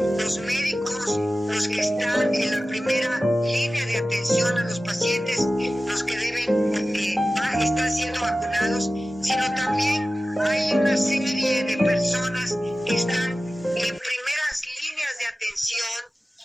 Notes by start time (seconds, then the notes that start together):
Already playing: D#2 A#4 D#5
0.00 G3 A#3 F4 C5
0.73 A#4
1.07 G#2 G#4
1.78 D#5
2.14 G#3 A#3 C4 D5
2.86 C5
3.21 A#2 D5
3.94 A#4
4.29 F3 A#3 F4 C5
5.01 A#4
5.38 C2 G#4
6.47 G#3 A#3 D#4 C5
7.17 G5
7.53 D#2 F5
8.21 F5
8.60 G3 A#3 D#4
9.30 G5
9.67 G#2 G#5
10.36 D#5
10.71 G#3 A#3 C4 D5
11.43 C5
11.79 A#1 D5
12.51 G#4
12.88 F3 A#3 F4 A#4
13.64 C5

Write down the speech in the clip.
los médicos los que están en la primera línea de atención a los pacientes, los que deben o que están siendo vacunados, sino también hay una serie de personas que están en primeras líneas de atención,